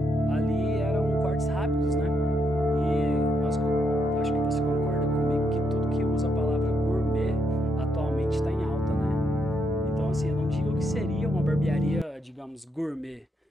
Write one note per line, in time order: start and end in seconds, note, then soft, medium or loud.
0.00 12.02 D2 medium
0.00 12.02 A2 medium
0.00 12.02 D4 medium
0.00 12.02 A4 medium
0.00 8.60 E5 medium
0.00 10.10 F5 medium
7.31 12.02 D3 medium
8.07 12.02 G3 medium
8.82 12.02 F2 medium
8.93 10.93 G3 medium
10.74 12.02 F3 medium
10.74 12.02 A#4 medium